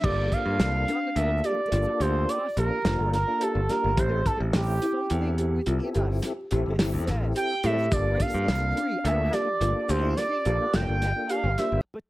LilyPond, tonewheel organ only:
\new Staff \with { instrumentName = "Tonewheel organ" } { \time 7/4 \key g \dorian \tempo 4 = 107 <bes d' f' a'>4. r8 <bes d' f' a'>8. r16 <bes d' f' a'>4~ <bes d' f' a'>16 r16 <bes d' f' a'>8 <bes d' f' a'>8 r16 <bes d' f' a'>8 r16 <bes d' f' a'>8 | <c' e' g' a'>4. r8 <c' e' g' a'>8. r16 <c' e' g' a'>4~ <c' e' g' a'>16 r16 <c' e' g' a'>8 <c' e' g' a'>8 r16 <c' e' g' a'>8 r16 <c' e' g' a'>8 | <bes d' f' a'>4. r8 <bes d' f' a'>8. r16 <bes d' f' a'>4~ <bes d' f' a'>16 r16 <bes d' f' a'>8 <bes d' f' a'>8 r16 <bes d' f' a'>8 r16 <bes d' f' c''>8 | }